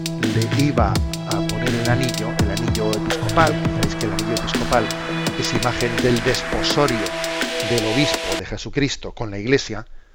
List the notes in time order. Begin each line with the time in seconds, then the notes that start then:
Already playing: E3 E4 E5 G5 B5, riser
0.06 closed hi-hat
0.24 E3, snare, closed hi-hat
0.34 mid tom
0.42 closed hi-hat
0.52 snare, mid tom
0.59 closed hi-hat
0.77 E3, kick
0.88 mid tom
0.95 kick, closed hi-hat
1.13 closed hi-hat
1.31 E3, closed hi-hat
1.49 closed hi-hat
1.67 snare, closed hi-hat, mid tom
1.85 E3, closed hi-hat, mid tom
1.89 mid tom
1.91 mid tom
2.03 closed hi-hat
2.09 closed hi-hat
2.14 closed hi-hat
2.18 closed hi-hat
2.39 E3, kick, closed hi-hat
2.57 closed hi-hat
2.68 kick
2.75 closed hi-hat
2.93 E3, closed hi-hat
3.11 snare, closed hi-hat
3.22 mid tom
3.29 closed hi-hat
3.40 snare, mid tom
3.42 snare
3.43 snare
3.45 E3, snare, closed hi-hat
3.65 kick
3.75 mid tom
3.83 E3 B4, kick, closed hi-hat
4.01 closed hi-hat
4.19 closed hi-hat
4.37 E3, closed hi-hat
4.55 E3, snare, closed hi-hat, mid tom
4.73 closed hi-hat, mid tom
4.91 closed hi-hat
5.09 E3
5.27 E3, kick, closed hi-hat
5.45 closed hi-hat
5.55 kick
5.63 closed hi-hat
5.80 E3, closed hi-hat
5.98 E3, snare, closed hi-hat
6.09 mid tom
6.16 closed hi-hat
6.27 snare, mid tom
6.35 closed hi-hat
6.52 E3, kick
6.63 mid tom
6.70 E3, kick, closed hi-hat
6.88 closed hi-hat
7.06 E3, closed hi-hat
7.24 closed hi-hat
7.42 E3, snare, closed hi-hat, mid tom
7.60 closed hi-hat, mid tom
7.78 E3, closed hi-hat
8.14 E3, kick, closed hi-hat
8.32 E3, closed hi-hat